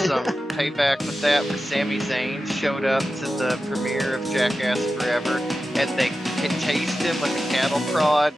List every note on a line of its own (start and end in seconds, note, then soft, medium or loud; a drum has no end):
0.00 0.12 D#2 medium
0.00 0.09 D#4 medium
0.00 0.71 F#4 medium
0.00 kick loud
0.13 0.22 A#3 medium
0.25 0.34 F#3 medium
0.25 0.70 A#3 medium
0.25 0.70 D#4 medium
0.25 0.70 F#4 medium
0.25 0.70 A#4 medium
0.25 finger snap medium
0.38 0.47 A#3 medium
0.50 0.67 D#3 medium
0.50 0.59 D#4 medium
0.50 finger snap loud
0.50 kick loud
0.63 0.72 F#4 medium
0.75 0.92 A#1 medium
0.75 0.84 A#4 medium
0.87 0.97 D#5 medium
1.00 1.42 G#1 loud
1.00 7.96 B2 medium
1.00 7.96 D#3 medium
1.00 4.96 G#3 medium
1.00 1.15 B3 medium
1.00 1.15 D#4 medium
1.00 7.96 D#4 medium
1.00 1.15 G#4 medium
1.00 4.96 G#4 medium
1.00 1.15 B4 loud
1.00 kick loud
1.00 snare medium
1.00 crash loud
1.00 downlifter medium
1.00 riser medium
1.25 1.55 B3 medium
1.25 1.55 D#4 medium
1.25 1.55 G#4 medium
1.25 1.55 B4 loud
1.50 kick loud
1.50 snare medium
1.63 1.71 G#1 medium
1.75 2.08 G#2 loud
1.75 2.35 B3 medium
1.75 2.35 D#4 medium
1.75 2.35 G#4 medium
1.75 2.35 C#5 medium
2.00 kick loud
2.00 snare medium
2.25 2.50 G#1 medium
2.50 kick loud
2.50 snare medium
2.63 2.71 G#2 loud
2.75 2.92 G#1 medium
3.00 3.42 G#1 loud
3.00 3.15 B3 medium
3.00 3.15 D#4 medium
3.00 3.15 G#4 medium
3.00 3.15 B4 loud
3.00 kick loud
3.00 snare medium
3.00 closed hi-hat medium
3.00 shaker medium
3.13 shaker soft
3.25 3.55 B3 medium
3.25 3.55 D#4 medium
3.25 3.55 G#4 medium
3.25 3.55 C#5 loud
3.25 open hi-hat medium
3.25 shaker medium
3.38 shaker medium
3.50 kick loud
3.50 snare medium
3.50 closed hi-hat medium
3.50 shaker medium
3.63 3.71 G#1 loud
3.63 shaker medium
3.75 4.08 G#2 loud
3.75 4.35 B3 medium
3.75 4.35 D#4 medium
3.75 4.35 G#4 medium
3.75 4.35 B4 medium
3.75 open hi-hat medium
3.75 shaker medium
3.88 shaker medium
4.00 kick loud
4.00 snare medium
4.00 closed hi-hat medium
4.00 shaker medium
4.13 shaker medium
4.25 4.50 G#1 medium
4.25 open hi-hat medium
4.25 shaker medium
4.38 shaker medium
4.50 kick loud
4.50 snare medium
4.50 closed hi-hat medium
4.50 shaker medium
4.63 4.71 G#2 medium
4.63 shaker medium
4.75 5.02 G#1 loud
4.75 4.90 B3 medium
4.75 4.90 D#4 medium
4.75 4.90 G#4 medium
4.75 4.90 B4 loud
4.75 snare medium
4.75 open hi-hat medium
4.75 shaker medium
4.88 shaker medium
5.00 5.42 B1 loud
5.00 5.09 F#3 loud
5.00 5.15 B3 medium
5.00 5.09 B3 medium
5.00 5.15 D#4 medium
5.00 5.15 F#4 medium
5.00 5.15 B4 medium
5.00 kick loud
5.00 snare loud
5.00 closed hi-hat medium
5.00 shaker medium
5.13 shaker soft
5.25 5.55 B3 medium
5.25 5.34 C#4 medium
5.25 5.55 D#4 medium
5.25 5.34 D#4 medium
5.25 5.55 F#4 medium
5.25 5.55 B4 loud
5.25 snare medium
5.25 open hi-hat medium
5.25 shaker medium
5.38 muted clean electric guitar stroke soft
5.38 shaker medium
5.50 5.59 B3 medium
5.50 5.59 B4 medium
5.50 kick loud
5.50 snare medium
5.50 closed hi-hat medium
5.50 shaker medium
5.63 5.71 B1 loud
5.63 5.72 D#5 medium
5.63 shaker medium
5.75 6.08 B2 loud
5.75 6.35 B3 medium
5.75 6.35 D#4 medium
5.75 6.35 F#4 medium
5.75 6.35 A#4 loud
5.75 5.84 B4 medium
5.75 muted clean electric guitar stroke soft
5.75 snare loud
5.75 open hi-hat medium
5.75 shaker medium
5.88 5.97 C#4 medium
5.88 5.97 F#4 medium
5.88 shaker medium
6.00 6.09 D#4 medium
6.00 kick loud
6.00 snare loud
6.00 closed hi-hat medium
6.00 shaker medium
6.13 6.22 B3 medium
6.13 muted clean electric guitar stroke soft
6.13 shaker medium
6.25 6.50 B1 medium
6.25 6.34 F#3 medium
6.25 snare loud
6.25 open hi-hat medium
6.25 shaker medium
6.38 6.47 B3 medium
6.38 6.47 C#4 medium
6.38 snare loud
6.38 shaker medium
6.50 6.59 D#4 medium
6.50 kick loud
6.50 snare loud
6.50 closed hi-hat medium
6.50 shaker medium
6.63 6.71 B2 medium
6.63 6.72 F#4 medium
6.63 snare loud
6.63 shaker medium
6.75 6.92 B1 loud
6.75 6.84 B4 medium
6.75 muted clean electric guitar stroke soft
6.75 snare loud
6.75 open hi-hat medium
6.75 shaker medium
6.88 6.97 B3 medium
6.88 6.97 D#5 medium
6.88 snare loud
6.88 shaker medium
7.00 7.42 B1 loud
7.00 7.09 F#3 loud
7.00 7.15 B3 medium
7.00 7.09 B3 medium
7.00 7.15 D#4 medium
7.00 7.15 F#4 medium
7.00 7.15 B4 loud
7.00 kick loud
7.00 snare loud
7.00 closed hi-hat medium
7.00 shaker medium
7.13 snare loud
7.13 shaker soft
7.25 7.55 B3 medium
7.25 7.34 C#4 medium
7.25 7.34 D#4 medium
7.25 7.55 D#4 medium
7.25 7.55 F#4 medium
7.25 7.55 B4 loud
7.25 snare loud
7.25 open hi-hat medium
7.25 shaker medium
7.38 muted clean electric guitar stroke soft
7.38 snare loud
7.38 shaker medium
7.50 7.59 B3 medium
7.50 7.59 B4 loud
7.50 snare loud
7.50 closed hi-hat medium
7.50 shaker medium
7.63 7.71 B1 loud
7.63 7.72 D#5 medium
7.63 snare loud
7.63 shaker medium
7.75 7.92 B2 loud
7.75 8.00 B3 medium
7.75 8.00 D#4 medium
7.75 8.00 F#4 medium
7.75 7.84 B4 medium
7.75 8.00 B4 loud
7.75 muted clean electric guitar stroke soft
7.75 open hi-hat medium
7.75 shaker medium
7.88 7.97 C#4 medium
7.88 7.97 F#4 medium
7.88 shaker medium
8.00 kick loud
8.00 snare loud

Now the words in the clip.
some payback with that where Sami Zayn showed up to the premiere of Jackass Forever and they Mhm. tased him with a cattle prod